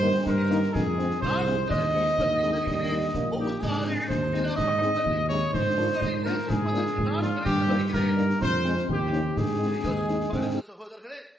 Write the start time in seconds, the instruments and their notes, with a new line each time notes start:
Already playing: tuba G2, trumpet section C5
0.02 french horn section D#3 A#3 D#4
0.26 tuba G2, trumpet section A#4, concert bass drum, snare
0.50 french horn section D#3 A#3 D#4, snare
0.63 snare
0.73 tuba F2, trumpet section G#4, concert bass drum, snare
0.98 french horn section G#3 C4, snare
1.11 snare
1.21 tuba C2, trumpet section C5, concert bass drum
1.47 french horn section G#3 C4, snare
1.70 tuba D#2, trumpet section D#5, concert bass drum, snare
1.94 french horn section G#3 C4 D#4
2.18 tuba D#2, euphonium D#3, concert bass drum, snare
2.42 french horn section G#3 C4 D#4, snare
2.55 snare
2.66 tuba D#2, euphonium G3, concert bass drum, snare
2.90 french horn section G3 A#3 D#4
3.14 tuba A#1, euphonium A#3, concert bass drum, snare
3.38 french horn section G3 A#3 D#4, trumpet section G4
3.60 tuba G#2, trumpet section G#4, concert bass drum, snare, crash
3.86 french horn section G#3 C4 D#4
4.08 tuba D#2, trumpet section C5, concert bass drum, snare
4.33 french horn section G#3 C4 D#4, snare
4.46 snare
4.56 tuba G#2, trumpet section D#5, concert bass drum, snare
4.81 french horn section G#3 C4 D#4, snare
4.95 snare
5.04 tuba D#2, concert bass drum
5.29 french horn section G#3 C4 D#4, trumpet section C#5, snare
5.52 tuba G#2, trumpet section C5, concert bass drum, snare
5.77 french horn section F3 A#3 D4
6.00 tuba G#2, concert bass drum, snare
6.24 french horn section F3 A#3 D4, trumpet section A#4, snare
6.38 snare
6.48 tuba G#2, trumpet section G#4, concert bass drum, snare
6.72 french horn section F3 A#3 D4, snare
6.86 snare
6.97 tuba G#2, concert bass drum
7.21 french horn section F3 A#3 D4, trumpet section F4, snare
7.45 tuba G2, trumpet section G4, concert bass drum, snare, crash
7.67 french horn section G3 A#3 D#4
7.93 tuba G2, trumpet section A#4, concert bass drum, snare
8.15 french horn section G3 A#3 D#4, snare
8.30 snare
8.41 tuba F2, trumpet section C5, concert bass drum, snare
8.64 french horn section G#3 C4, snare
8.77 snare
8.89 tuba D#2, trumpet section G4, concert bass drum
9.11 french horn section A#3 C#4 D#4, snare
9.36 tuba G#2, trumpet section G#4, concert bass drum, snare
9.59 french horn section G#3 C4 D#4
9.84 tuba D#2, euphonium G#3, concert bass drum, snare
10.08 french horn section G#3 C4 D#4, snare
10.21 snare
10.32 tuba G#2, euphonium C4, concert bass drum, snare
10.55 french horn section G#3 C4 D#4